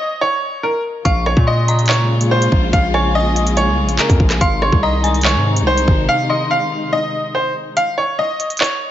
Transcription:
Already playing: D#5
0.21 C#5
0.63 A#4
1.05 A#1 C#3 G#3 A#3 F4 F5 C#6, kick, closed hi-hat
1.26 C#5, cross-stick
1.37 A#2, kick
1.47 D#5 C6
1.68 A#5, closed hi-hat
1.79 closed hi-hat
1.86 C#5, clap, closed hi-hat
1.93 closed hi-hat
2.21 closed hi-hat
2.31 C5
2.42 closed hi-hat
2.52 A#1, kick
2.73 A#1 F5, kick, closed hi-hat
2.94 C#5 G#5, cross-stick
3.15 D#5
3.36 closed hi-hat
3.47 closed hi-hat
3.57 C#5, closed hi-hat
3.68 C2
3.83 A#1
3.89 closed hi-hat
3.99 A#4, clap, closed hi-hat
4.10 F2, kick, closed hi-hat
4.20 A#1, kick
4.30 cross-stick, clap, closed hi-hat
4.41 G#1 C3 D#3 D#4 F5 C6, kick, closed hi-hat
4.62 C#5, cross-stick
4.72 C2, kick
4.83 D#5 A#5
5.04 G#5, closed hi-hat
5.14 closed hi-hat
5.21 C#5, clap, closed hi-hat
5.28 closed hi-hat
5.35 G#2
5.57 closed hi-hat
5.62 C2
5.67 C5
5.78 closed hi-hat
5.88 G#1, kick
6.09 F5
6.30 D#5 C6
6.51 F5
6.93 D#5
7.35 C5
7.77 F5, closed hi-hat
7.98 C#5
8.19 D#5
8.40 closed hi-hat
8.50 closed hi-hat
8.57 C#5, clap, closed hi-hat
8.64 closed hi-hat

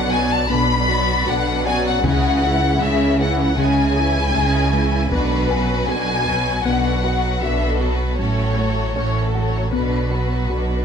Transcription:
Already playing: B1 B2 D3 D4 B4 D5 F#5 C#6
0.12 F#3 B3 F#4 D5 G#5
0.33 A5
0.50 B1 B2 D3 B3 D4 B4 B5
0.88 F#3 B3 F#4 D5
1.27 B1 B2 D3 D4 F#4 B4 F#5
1.65 F#3 B3 F#4 D5 F#5 G#5
1.86 F#5
2.04 C#2 C#3 G#3 C#4 E4 G#4 F#5, taiko
2.43 E3 C#4 E4
2.81 C#2 C#3 G#3 C#4 E4 G#4 E5
3.19 E3 C#4 E4 F#5
3.41 F#5
3.57 C#2 C#3 G#3 C#4 E4 G#4 G#5
3.96 E3 G#3 C#4 E4
4.34 C#2 C#3 G#3 C#4 E4 G#4
4.73 E3 G#3 C#4 E4
5.11 B1 B2 D3 B3 D4 F#4 B4, taiko
5.50 F#3 B3 F#4 B4 G#5
5.89 B1 B2 D3 D4 F#4 B4 G#5
6.27 F#3 B3 F#4 B4, taiko
6.65 B1 B2 D3 B3 D4 F#4 B4 F#5
7.04 F#3 B3 F#4 B4
7.42 B1 B2 D3 D4 F#4 B4 E5
7.69 A4
7.81 F#3 B3 F#4 B4
7.94 B4
8.19 A1 A2 F#3 A3 C#4 F#4 A4 C#5
8.58 F#3 A3 F#4 A4
8.96 A1 A2 A3 C#4 F#4 A4 C#5
9.22 A4
9.34 F#3 A3 F#4 A4 F#5
9.47 C#5
9.73 B1 B2 D3 B3 D4 F#4 B4
10.11 F#3 B3 F#4 B4
10.50 B1 B2 D3 D4 F#4 B4

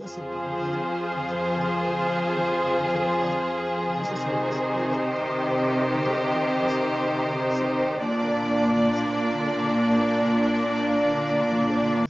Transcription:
0.03 F2 F3 F4 G#4 C5
4.05 C3 D#3 D#4 C5
5.04 G4
8.05 A#2 A#3 D4 D5

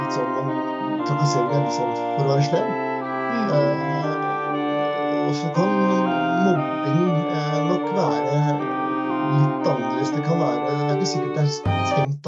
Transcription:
Already playing: C3 D#4 F4 D#5
0.47 D#4 D#5
0.98 A#2 D4 F4 F5
1.50 D4 A#4 F5
2.51 C3 E4 A4 F5
2.57 E5
3.01 E4 G4 E5
3.52 E4 E5
3.80 F5
4.02 D3 D4 G4 G5
4.53 D4 D5 F#5
5.54 C3 D#4 C5 G5
6.06 F5
6.56 D#4 D#5 G5
7.06 D3 D4 D5 F#5
7.83 A#4
8.08 D4 A4 F#5
8.59 C3 D#4 G4 G5
9.10 F4
9.60 D#4 G5
10.12 D3 D4 F#5
10.64 A4
10.90 G4
11.15 F#4
11.40 A4
11.65 C3 D#4 D#5 G5, frame drum
11.91 D5

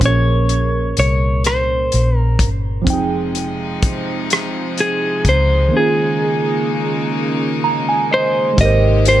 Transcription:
Already playing: A#2
0.00 A#1 A#3 C#4, kick, closed hi-hat
0.05 G#4 A#4 C#5
0.49 closed hi-hat
0.97 C2 C#5, closed hi-hat
1.44 C5, cross-stick, closed hi-hat
1.92 A#1, closed hi-hat
2.18 A#4
2.39 G1, kick, closed hi-hat
2.82 F3 C4
2.86 F1 C3 F3 G#3 D#4 G5, kick, closed hi-hat
2.93 G#4
3.35 closed hi-hat
3.82 kick, closed hi-hat
4.30 cross-stick, closed hi-hat
4.78 G#4, closed hi-hat
5.25 C#2, kick, closed hi-hat
5.29 C5
5.68 D#3 A#3
5.72 C#3 A#3 C#4 D#4
5.77 F4 G#4
7.64 A#5
7.89 G#5
8.11 C5 D#5
8.53 G#3 D#4
8.58 G#1 C3 G#3 A#3 G4 D#5, kick, closed hi-hat
8.63 A#4 C5
9.05 C5, closed hi-hat

